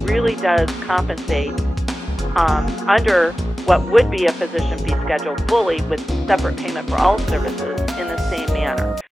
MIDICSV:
0, 0, Header, 1, 6, 480
1, 0, Start_track
1, 0, Key_signature, 6, "major"
1, 0, Tempo, 600000
1, 64, Time_signature, 4, 2, 24, 8
1, 7206, End_track
2, 0, Start_track
2, 0, Title_t, "Clarinet"
2, 0, Program_c, 0, 71
2, 6072, Note_on_c, 0, 73, 93
2, 6309, Note_on_c, 0, 77, 119
2, 6321, Note_off_c, 0, 73, 0
2, 6786, Note_off_c, 0, 77, 0
2, 6790, Note_on_c, 0, 75, 92
2, 7206, Note_off_c, 0, 75, 0
2, 7206, End_track
3, 0, Start_track
3, 0, Title_t, "Tonewheel organ"
3, 0, Program_c, 1, 16
3, 58, Note_on_c, 1, 58, 97
3, 59, Note_on_c, 1, 61, 89
3, 60, Note_on_c, 1, 65, 85
3, 62, Note_on_c, 1, 68, 102
3, 224, Note_off_c, 1, 58, 0
3, 225, Note_off_c, 1, 61, 0
3, 225, Note_off_c, 1, 65, 0
3, 226, Note_off_c, 1, 68, 0
3, 298, Note_on_c, 1, 58, 75
3, 299, Note_on_c, 1, 61, 68
3, 300, Note_on_c, 1, 65, 68
3, 302, Note_on_c, 1, 68, 85
3, 464, Note_off_c, 1, 58, 0
3, 465, Note_off_c, 1, 61, 0
3, 466, Note_off_c, 1, 65, 0
3, 466, Note_off_c, 1, 68, 0
3, 1176, Note_on_c, 1, 59, 76
3, 1177, Note_on_c, 1, 61, 72
3, 1179, Note_on_c, 1, 65, 68
3, 1180, Note_on_c, 1, 68, 81
3, 1275, Note_off_c, 1, 59, 0
3, 1276, Note_off_c, 1, 61, 0
3, 1277, Note_off_c, 1, 65, 0
3, 1278, Note_off_c, 1, 68, 0
3, 1741, Note_on_c, 1, 59, 70
3, 1744, Note_on_c, 1, 61, 60
3, 1745, Note_on_c, 1, 65, 63
3, 1746, Note_on_c, 1, 68, 82
3, 1906, Note_off_c, 1, 59, 0
3, 1907, Note_off_c, 1, 61, 0
3, 1908, Note_off_c, 1, 65, 0
3, 1908, Note_off_c, 1, 68, 0
3, 1978, Note_on_c, 1, 58, 99
3, 1980, Note_on_c, 1, 65, 84
3, 1981, Note_on_c, 1, 66, 91
3, 1982, Note_on_c, 1, 68, 99
3, 2144, Note_off_c, 1, 58, 0
3, 2145, Note_off_c, 1, 65, 0
3, 2146, Note_off_c, 1, 66, 0
3, 2147, Note_off_c, 1, 68, 0
3, 2220, Note_on_c, 1, 58, 72
3, 2220, Note_on_c, 1, 65, 66
3, 2222, Note_on_c, 1, 66, 68
3, 2223, Note_on_c, 1, 68, 78
3, 2385, Note_off_c, 1, 58, 0
3, 2386, Note_off_c, 1, 65, 0
3, 2387, Note_off_c, 1, 66, 0
3, 2387, Note_off_c, 1, 68, 0
3, 3098, Note_on_c, 1, 59, 70
3, 3098, Note_on_c, 1, 61, 69
3, 3100, Note_on_c, 1, 66, 64
3, 3101, Note_on_c, 1, 70, 82
3, 3196, Note_off_c, 1, 59, 0
3, 3197, Note_off_c, 1, 61, 0
3, 3198, Note_off_c, 1, 66, 0
3, 3198, Note_off_c, 1, 70, 0
3, 3901, Note_on_c, 1, 61, 93
3, 3904, Note_on_c, 1, 65, 91
3, 3904, Note_on_c, 1, 68, 88
3, 3907, Note_on_c, 1, 70, 102
3, 4066, Note_off_c, 1, 61, 0
3, 4068, Note_off_c, 1, 65, 0
3, 4068, Note_off_c, 1, 68, 0
3, 4069, Note_off_c, 1, 70, 0
3, 4143, Note_on_c, 1, 61, 74
3, 4146, Note_on_c, 1, 65, 65
3, 4147, Note_on_c, 1, 68, 65
3, 4148, Note_on_c, 1, 70, 87
3, 4307, Note_off_c, 1, 61, 0
3, 4308, Note_off_c, 1, 65, 0
3, 4309, Note_off_c, 1, 68, 0
3, 4309, Note_off_c, 1, 70, 0
3, 5017, Note_on_c, 1, 61, 78
3, 5018, Note_on_c, 1, 63, 65
3, 5021, Note_on_c, 1, 65, 69
3, 5022, Note_on_c, 1, 71, 82
3, 5116, Note_off_c, 1, 61, 0
3, 5117, Note_off_c, 1, 63, 0
3, 5118, Note_off_c, 1, 65, 0
3, 5118, Note_off_c, 1, 71, 0
3, 5580, Note_on_c, 1, 61, 72
3, 5582, Note_on_c, 1, 63, 67
3, 5583, Note_on_c, 1, 65, 62
3, 5585, Note_on_c, 1, 71, 76
3, 5745, Note_off_c, 1, 61, 0
3, 5747, Note_off_c, 1, 63, 0
3, 5747, Note_off_c, 1, 65, 0
3, 5748, Note_off_c, 1, 71, 0
3, 5820, Note_on_c, 1, 58, 95
3, 5821, Note_on_c, 1, 65, 85
3, 5822, Note_on_c, 1, 66, 82
3, 5824, Note_on_c, 1, 68, 104
3, 5985, Note_off_c, 1, 58, 0
3, 5986, Note_off_c, 1, 65, 0
3, 5987, Note_off_c, 1, 66, 0
3, 5987, Note_off_c, 1, 68, 0
3, 6060, Note_on_c, 1, 58, 68
3, 6063, Note_on_c, 1, 65, 65
3, 6064, Note_on_c, 1, 66, 67
3, 6065, Note_on_c, 1, 68, 82
3, 6226, Note_off_c, 1, 58, 0
3, 6227, Note_off_c, 1, 65, 0
3, 6227, Note_off_c, 1, 66, 0
3, 6228, Note_off_c, 1, 68, 0
3, 6935, Note_on_c, 1, 59, 77
3, 6936, Note_on_c, 1, 61, 71
3, 6937, Note_on_c, 1, 66, 73
3, 6940, Note_on_c, 1, 70, 83
3, 7035, Note_off_c, 1, 59, 0
3, 7035, Note_off_c, 1, 61, 0
3, 7036, Note_off_c, 1, 66, 0
3, 7037, Note_off_c, 1, 70, 0
3, 7206, End_track
4, 0, Start_track
4, 0, Title_t, "FM electric piano"
4, 0, Program_c, 2, 5
4, 0, Control_c, 2, 64, 127
4, 0, Note_on_c, 2, 53, 72
4, 0, Note_on_c, 2, 58, 69
4, 0, Note_on_c, 2, 61, 72
4, 0, Note_on_c, 2, 68, 80
4, 996, Note_off_c, 2, 53, 0
4, 1001, Note_off_c, 2, 58, 0
4, 1004, Note_off_c, 2, 61, 0
4, 1006, Note_off_c, 2, 68, 0
4, 1021, Note_on_c, 2, 53, 76
4, 1029, Note_on_c, 2, 59, 63
4, 1033, Note_on_c, 2, 61, 68
4, 1036, Control_c, 2, 64, 0
4, 1040, Note_on_c, 2, 68, 89
4, 1173, Control_c, 2, 64, 127
4, 1963, Note_off_c, 2, 53, 0
4, 1967, Note_off_c, 2, 59, 0
4, 1969, Note_off_c, 2, 61, 0
4, 1973, Note_off_c, 2, 68, 0
4, 1979, Note_on_c, 2, 54, 72
4, 1982, Note_on_c, 2, 58, 72
4, 1990, Note_on_c, 2, 65, 70
4, 1996, Control_c, 2, 64, 0
4, 1996, Note_on_c, 2, 68, 91
4, 2151, Control_c, 2, 64, 127
4, 2922, Note_off_c, 2, 54, 0
4, 2924, Note_off_c, 2, 58, 0
4, 2928, Note_off_c, 2, 65, 0
4, 2931, Note_off_c, 2, 68, 0
4, 2949, Note_on_c, 2, 54, 73
4, 2950, Note_on_c, 2, 59, 69
4, 2953, Control_c, 2, 64, 0
4, 2954, Note_on_c, 2, 61, 69
4, 2957, Note_on_c, 2, 70, 85
4, 3109, Control_c, 2, 64, 127
4, 3656, Note_on_c, 2, 53, 68
4, 3659, Note_off_c, 2, 61, 0
4, 3664, Note_on_c, 2, 58, 66
4, 3666, Note_off_c, 2, 54, 0
4, 3667, Note_off_c, 2, 59, 0
4, 3669, Note_on_c, 2, 61, 67
4, 3670, Note_off_c, 2, 70, 0
4, 3676, Control_c, 2, 64, 0
4, 3677, Note_on_c, 2, 68, 86
4, 3801, Control_c, 2, 64, 127
4, 4836, Note_off_c, 2, 53, 0
4, 4840, Note_off_c, 2, 58, 0
4, 4842, Note_off_c, 2, 61, 0
4, 4847, Note_off_c, 2, 68, 0
4, 4864, Note_on_c, 2, 51, 71
4, 4870, Note_on_c, 2, 59, 66
4, 4874, Control_c, 2, 64, 0
4, 4876, Note_on_c, 2, 61, 69
4, 4881, Note_on_c, 2, 65, 80
4, 5017, Control_c, 2, 64, 127
4, 5349, Note_on_c, 2, 71, 66
4, 5574, Note_off_c, 2, 71, 0
4, 5587, Note_on_c, 2, 73, 63
4, 5734, Note_off_c, 2, 73, 0
4, 5742, Note_on_c, 2, 75, 65
4, 5804, Note_off_c, 2, 51, 0
4, 5808, Note_off_c, 2, 59, 0
4, 5811, Note_off_c, 2, 61, 0
4, 5813, Note_off_c, 2, 65, 0
4, 5817, Note_on_c, 2, 54, 77
4, 5823, Note_on_c, 2, 58, 73
4, 5830, Note_on_c, 2, 65, 70
4, 5834, Control_c, 2, 64, 0
4, 5836, Note_on_c, 2, 68, 83
4, 5969, Note_off_c, 2, 75, 0
4, 5994, Control_c, 2, 64, 127
4, 6761, Note_off_c, 2, 54, 0
4, 6764, Note_off_c, 2, 58, 0
4, 6768, Note_off_c, 2, 65, 0
4, 6771, Note_off_c, 2, 68, 0
4, 6783, Note_on_c, 2, 54, 68
4, 6787, Note_on_c, 2, 59, 61
4, 6790, Note_on_c, 2, 61, 59
4, 6790, Note_on_c, 2, 70, 74
4, 6794, Control_c, 2, 64, 0
4, 6948, Control_c, 2, 64, 127
4, 7206, Note_off_c, 2, 54, 0
4, 7206, Note_off_c, 2, 59, 0
4, 7206, Note_off_c, 2, 61, 0
4, 7206, Note_off_c, 2, 70, 0
4, 7206, End_track
5, 0, Start_track
5, 0, Title_t, "Analog synth bass"
5, 0, Program_c, 3, 38
5, 65, Note_on_c, 3, 34, 110
5, 236, Note_off_c, 3, 34, 0
5, 465, Note_on_c, 3, 32, 89
5, 523, Note_off_c, 3, 32, 0
5, 705, Note_on_c, 3, 34, 51
5, 737, Note_off_c, 3, 34, 0
5, 787, Note_on_c, 3, 34, 88
5, 897, Note_off_c, 3, 34, 0
5, 1027, Note_on_c, 3, 37, 107
5, 1137, Note_off_c, 3, 37, 0
5, 1183, Note_on_c, 3, 37, 47
5, 1216, Note_off_c, 3, 37, 0
5, 1268, Note_on_c, 3, 37, 100
5, 1378, Note_off_c, 3, 37, 0
5, 1662, Note_on_c, 3, 37, 83
5, 1721, Note_off_c, 3, 37, 0
5, 1748, Note_on_c, 3, 30, 91
5, 1858, Note_off_c, 3, 30, 0
5, 1905, Note_on_c, 3, 29, 88
5, 1963, Note_off_c, 3, 29, 0
5, 1986, Note_on_c, 3, 30, 104
5, 2156, Note_off_c, 3, 30, 0
5, 2386, Note_on_c, 3, 29, 87
5, 2444, Note_off_c, 3, 29, 0
5, 2627, Note_on_c, 3, 34, 49
5, 2659, Note_off_c, 3, 34, 0
5, 2708, Note_on_c, 3, 34, 101
5, 2818, Note_off_c, 3, 34, 0
5, 2950, Note_on_c, 3, 32, 103
5, 3059, Note_off_c, 3, 32, 0
5, 3191, Note_on_c, 3, 44, 100
5, 3299, Note_off_c, 3, 44, 0
5, 3670, Note_on_c, 3, 34, 97
5, 3779, Note_off_c, 3, 34, 0
5, 3830, Note_on_c, 3, 32, 92
5, 3886, Note_off_c, 3, 32, 0
5, 3910, Note_on_c, 3, 34, 98
5, 4079, Note_off_c, 3, 34, 0
5, 4307, Note_on_c, 3, 32, 91
5, 4364, Note_off_c, 3, 32, 0
5, 4550, Note_on_c, 3, 34, 45
5, 4581, Note_off_c, 3, 34, 0
5, 4630, Note_on_c, 3, 34, 92
5, 4739, Note_off_c, 3, 34, 0
5, 4872, Note_on_c, 3, 37, 101
5, 4980, Note_off_c, 3, 37, 0
5, 5026, Note_on_c, 3, 37, 51
5, 5058, Note_off_c, 3, 37, 0
5, 5112, Note_on_c, 3, 37, 86
5, 5220, Note_off_c, 3, 37, 0
5, 5507, Note_on_c, 3, 37, 82
5, 5564, Note_off_c, 3, 37, 0
5, 5589, Note_on_c, 3, 30, 88
5, 5698, Note_off_c, 3, 30, 0
5, 5745, Note_on_c, 3, 29, 94
5, 5803, Note_off_c, 3, 29, 0
5, 5826, Note_on_c, 3, 30, 112
5, 5937, Note_off_c, 3, 30, 0
5, 6068, Note_on_c, 3, 42, 46
5, 6129, Note_off_c, 3, 42, 0
5, 6224, Note_on_c, 3, 42, 97
5, 6283, Note_off_c, 3, 42, 0
5, 6463, Note_on_c, 3, 32, 50
5, 6496, Note_off_c, 3, 32, 0
5, 6546, Note_on_c, 3, 32, 93
5, 6657, Note_off_c, 3, 32, 0
5, 6788, Note_on_c, 3, 32, 92
5, 6898, Note_off_c, 3, 32, 0
5, 7027, Note_on_c, 3, 44, 98
5, 7137, Note_off_c, 3, 44, 0
5, 7206, End_track
6, 0, Start_track
6, 0, Title_t, "Drums"
6, 62, Note_on_c, 9, 42, 74
6, 64, Note_on_c, 9, 36, 110
6, 142, Note_off_c, 9, 42, 0
6, 144, Note_off_c, 9, 36, 0
6, 222, Note_on_c, 9, 38, 59
6, 302, Note_off_c, 9, 38, 0
6, 306, Note_on_c, 9, 42, 70
6, 386, Note_off_c, 9, 42, 0
6, 463, Note_on_c, 9, 36, 90
6, 463, Note_on_c, 9, 42, 49
6, 543, Note_off_c, 9, 36, 0
6, 543, Note_off_c, 9, 42, 0
6, 544, Note_on_c, 9, 42, 77
6, 545, Note_on_c, 9, 38, 121
6, 549, Note_on_c, 9, 39, 93
6, 624, Note_off_c, 9, 42, 0
6, 625, Note_off_c, 9, 38, 0
6, 629, Note_off_c, 9, 39, 0
6, 784, Note_on_c, 9, 42, 72
6, 785, Note_on_c, 9, 36, 87
6, 864, Note_off_c, 9, 42, 0
6, 865, Note_off_c, 9, 36, 0
6, 941, Note_on_c, 9, 38, 67
6, 942, Note_on_c, 9, 42, 59
6, 1021, Note_off_c, 9, 38, 0
6, 1022, Note_off_c, 9, 42, 0
6, 1024, Note_on_c, 9, 42, 73
6, 1104, Note_off_c, 9, 42, 0
6, 1264, Note_on_c, 9, 42, 71
6, 1265, Note_on_c, 9, 36, 95
6, 1344, Note_off_c, 9, 42, 0
6, 1345, Note_off_c, 9, 36, 0
6, 1420, Note_on_c, 9, 36, 102
6, 1422, Note_on_c, 9, 42, 55
6, 1500, Note_off_c, 9, 36, 0
6, 1502, Note_off_c, 9, 42, 0
6, 1507, Note_on_c, 9, 38, 113
6, 1507, Note_on_c, 9, 42, 67
6, 1511, Note_on_c, 9, 39, 90
6, 1587, Note_off_c, 9, 38, 0
6, 1587, Note_off_c, 9, 42, 0
6, 1591, Note_off_c, 9, 39, 0
6, 1750, Note_on_c, 9, 42, 70
6, 1830, Note_off_c, 9, 42, 0
6, 1905, Note_on_c, 9, 42, 54
6, 1985, Note_off_c, 9, 42, 0
6, 1985, Note_on_c, 9, 36, 105
6, 1986, Note_on_c, 9, 42, 78
6, 2065, Note_off_c, 9, 36, 0
6, 2066, Note_off_c, 9, 42, 0
6, 2145, Note_on_c, 9, 38, 60
6, 2225, Note_off_c, 9, 38, 0
6, 2226, Note_on_c, 9, 42, 69
6, 2306, Note_off_c, 9, 42, 0
6, 2384, Note_on_c, 9, 36, 79
6, 2386, Note_on_c, 9, 42, 51
6, 2464, Note_off_c, 9, 36, 0
6, 2466, Note_off_c, 9, 42, 0
6, 2466, Note_on_c, 9, 42, 76
6, 2467, Note_on_c, 9, 38, 120
6, 2471, Note_on_c, 9, 39, 92
6, 2546, Note_off_c, 9, 42, 0
6, 2547, Note_off_c, 9, 38, 0
6, 2551, Note_off_c, 9, 39, 0
6, 2706, Note_on_c, 9, 36, 86
6, 2708, Note_on_c, 9, 42, 68
6, 2786, Note_off_c, 9, 36, 0
6, 2788, Note_off_c, 9, 42, 0
6, 2863, Note_on_c, 9, 38, 64
6, 2863, Note_on_c, 9, 42, 58
6, 2943, Note_off_c, 9, 38, 0
6, 2943, Note_off_c, 9, 42, 0
6, 2945, Note_on_c, 9, 42, 71
6, 2947, Note_on_c, 9, 36, 99
6, 3025, Note_off_c, 9, 42, 0
6, 3027, Note_off_c, 9, 36, 0
6, 3187, Note_on_c, 9, 36, 92
6, 3187, Note_on_c, 9, 42, 70
6, 3267, Note_off_c, 9, 36, 0
6, 3267, Note_off_c, 9, 42, 0
6, 3344, Note_on_c, 9, 42, 60
6, 3424, Note_off_c, 9, 42, 0
6, 3426, Note_on_c, 9, 38, 113
6, 3426, Note_on_c, 9, 42, 69
6, 3431, Note_on_c, 9, 39, 94
6, 3506, Note_off_c, 9, 38, 0
6, 3506, Note_off_c, 9, 42, 0
6, 3511, Note_off_c, 9, 39, 0
6, 3668, Note_on_c, 9, 36, 89
6, 3669, Note_on_c, 9, 42, 67
6, 3748, Note_off_c, 9, 36, 0
6, 3749, Note_off_c, 9, 42, 0
6, 3826, Note_on_c, 9, 42, 55
6, 3906, Note_off_c, 9, 42, 0
6, 3908, Note_on_c, 9, 36, 112
6, 3908, Note_on_c, 9, 42, 80
6, 3988, Note_off_c, 9, 36, 0
6, 3988, Note_off_c, 9, 42, 0
6, 4150, Note_on_c, 9, 42, 70
6, 4230, Note_off_c, 9, 42, 0
6, 4305, Note_on_c, 9, 36, 87
6, 4305, Note_on_c, 9, 42, 46
6, 4385, Note_off_c, 9, 36, 0
6, 4385, Note_off_c, 9, 42, 0
6, 4389, Note_on_c, 9, 42, 82
6, 4390, Note_on_c, 9, 38, 115
6, 4394, Note_on_c, 9, 39, 94
6, 4469, Note_off_c, 9, 42, 0
6, 4470, Note_off_c, 9, 38, 0
6, 4474, Note_off_c, 9, 39, 0
6, 4627, Note_on_c, 9, 36, 89
6, 4629, Note_on_c, 9, 42, 68
6, 4707, Note_off_c, 9, 36, 0
6, 4709, Note_off_c, 9, 42, 0
6, 4783, Note_on_c, 9, 38, 68
6, 4784, Note_on_c, 9, 42, 57
6, 4863, Note_off_c, 9, 38, 0
6, 4864, Note_off_c, 9, 42, 0
6, 4868, Note_on_c, 9, 42, 76
6, 4870, Note_on_c, 9, 38, 56
6, 4948, Note_off_c, 9, 42, 0
6, 4950, Note_off_c, 9, 38, 0
6, 5026, Note_on_c, 9, 38, 53
6, 5106, Note_off_c, 9, 38, 0
6, 5108, Note_on_c, 9, 42, 75
6, 5109, Note_on_c, 9, 38, 69
6, 5188, Note_off_c, 9, 42, 0
6, 5189, Note_off_c, 9, 38, 0
6, 5263, Note_on_c, 9, 38, 63
6, 5264, Note_on_c, 9, 42, 57
6, 5343, Note_off_c, 9, 38, 0
6, 5344, Note_off_c, 9, 42, 0
6, 5346, Note_on_c, 9, 38, 84
6, 5346, Note_on_c, 9, 42, 68
6, 5426, Note_off_c, 9, 38, 0
6, 5426, Note_off_c, 9, 42, 0
6, 5503, Note_on_c, 9, 38, 65
6, 5583, Note_off_c, 9, 38, 0
6, 5585, Note_on_c, 9, 38, 97
6, 5587, Note_on_c, 9, 42, 63
6, 5665, Note_off_c, 9, 38, 0
6, 5667, Note_off_c, 9, 42, 0
6, 5746, Note_on_c, 9, 38, 79
6, 5747, Note_on_c, 9, 42, 53
6, 5824, Note_on_c, 9, 82, 79
6, 5826, Note_off_c, 9, 38, 0
6, 5826, Note_off_c, 9, 42, 0
6, 5826, Note_on_c, 9, 36, 107
6, 5826, Note_on_c, 9, 42, 84
6, 5904, Note_off_c, 9, 82, 0
6, 5906, Note_off_c, 9, 36, 0
6, 5906, Note_off_c, 9, 42, 0
6, 5983, Note_on_c, 9, 82, 42
6, 5984, Note_on_c, 9, 38, 58
6, 6063, Note_off_c, 9, 82, 0
6, 6064, Note_off_c, 9, 38, 0
6, 6064, Note_on_c, 9, 42, 68
6, 6144, Note_off_c, 9, 42, 0
6, 6221, Note_on_c, 9, 82, 49
6, 6222, Note_on_c, 9, 36, 87
6, 6222, Note_on_c, 9, 42, 52
6, 6301, Note_off_c, 9, 82, 0
6, 6302, Note_off_c, 9, 36, 0
6, 6302, Note_off_c, 9, 42, 0
6, 6305, Note_on_c, 9, 42, 78
6, 6306, Note_on_c, 9, 38, 125
6, 6306, Note_on_c, 9, 82, 68
6, 6310, Note_on_c, 9, 39, 97
6, 6385, Note_off_c, 9, 42, 0
6, 6386, Note_off_c, 9, 38, 0
6, 6386, Note_off_c, 9, 82, 0
6, 6390, Note_off_c, 9, 39, 0
6, 6463, Note_on_c, 9, 82, 53
6, 6543, Note_off_c, 9, 82, 0
6, 6543, Note_on_c, 9, 82, 49
6, 6544, Note_on_c, 9, 36, 87
6, 6546, Note_on_c, 9, 46, 71
6, 6623, Note_off_c, 9, 82, 0
6, 6624, Note_off_c, 9, 36, 0
6, 6626, Note_off_c, 9, 46, 0
6, 6698, Note_on_c, 9, 82, 55
6, 6702, Note_on_c, 9, 38, 67
6, 6702, Note_on_c, 9, 42, 60
6, 6778, Note_off_c, 9, 82, 0
6, 6782, Note_off_c, 9, 38, 0
6, 6782, Note_off_c, 9, 42, 0
6, 6782, Note_on_c, 9, 42, 72
6, 6782, Note_on_c, 9, 82, 61
6, 6785, Note_on_c, 9, 36, 113
6, 6862, Note_off_c, 9, 42, 0
6, 6862, Note_off_c, 9, 82, 0
6, 6865, Note_off_c, 9, 36, 0
6, 6937, Note_on_c, 9, 82, 45
6, 7017, Note_off_c, 9, 82, 0
6, 7021, Note_on_c, 9, 82, 55
6, 7023, Note_on_c, 9, 42, 70
6, 7025, Note_on_c, 9, 36, 92
6, 7101, Note_off_c, 9, 82, 0
6, 7103, Note_off_c, 9, 42, 0
6, 7105, Note_off_c, 9, 36, 0
6, 7179, Note_on_c, 9, 82, 52
6, 7180, Note_on_c, 9, 42, 56
6, 7206, Note_off_c, 9, 42, 0
6, 7206, Note_off_c, 9, 82, 0
6, 7206, End_track
0, 0, End_of_file